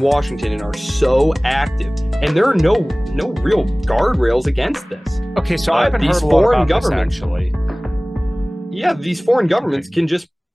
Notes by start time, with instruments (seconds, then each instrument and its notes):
0.12 sub bass F#1, marimba F#3 A3 C#4 A4, kick, closed hi-hat, shaker
0.27 shaker
0.42 sub bass G#1, marimba E3 G#3 C#4 G#4, kick, shaker
0.58 shaker
0.74 cross-stick, closed hi-hat, shaker
0.89 sub bass A1, marimba E3 G#3 C#4 G#4, kick, shaker
1.04 cross-stick, shaker
1.20 shaker
1.36 sub bass G#1, kick, cross-stick, closed hi-hat, shaker
1.51 shaker
1.66 sub bass A1, marimba E3 A3 C#4 A4, kick, shaker
1.82 shaker
1.97 closed hi-hat, shaker
2.13 nylon-string guitar E5, shaker
2.28 nylon-string guitar B4, cross-stick, clap, shaker
2.44 nylon-string guitar A4, shaker
2.59 sub bass A1, marimba E3 A3 C#4 A4, closed hi-hat, shaker
2.75 cross-stick, shaker
2.90 sub bass F#1, marimba F#3 A3 C#4 A4, kick, shaker
3.06 shaker
3.21 closed hi-hat, shaker
3.36 sub bass G#1, marimba F#3 A3 C#4 A4, kick, shaker
3.52 cross-stick, shaker
3.67 shaker
3.83 sub bass F#1, closed hi-hat, shaker
3.98 cross-stick, shaker
4.14 kick, shaker
4.29 shaker
4.45 kick, closed hi-hat, shaker
4.60 shaker
4.76 cross-stick, clap, shaker
4.91 shaker
5.06 sub bass F#1, marimba F#3 A3 C#4 A4, kick, closed hi-hat, shaker
5.22 shaker
5.37 sub bass G#1, marimba E3 G#3 C#4 G#4, kick, shaker
5.53 shaker
5.68 cross-stick, closed hi-hat, shaker
5.84 sub bass A1, marimba E3 G#3 C#4 G#4, kick, shaker
5.99 cross-stick, shaker
6.15 shaker
6.30 sub bass G#1, kick, cross-stick, closed hi-hat, shaker
6.46 shaker
6.61 sub bass A1, marimba E3 A3 C#4 A4, kick, shaker
6.77 kick, shaker
6.92 kick, closed hi-hat, high timbale, shaker
7.07 kick, shaker
7.23 kick, high timbale, shaker
7.38 kick, shaker
7.54 sub bass A1, marimba E3 A3 C#4 A4, kick, closed hi-hat, shaker
7.70 snare, high timbale, shaker
7.85 sub bass F#1, marimba F#3 A3 C#4 A4, kick, snare, shaker
8.15 sub bass F#1, marimba F#3 A3 C#4 A4, kick, crash, shaker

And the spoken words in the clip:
Washington and are so active, and there are no no real guardrails against this. Okay, so I uh, haven't heard a lot about governments, this actually. Yeah, these foreign governments okay. can just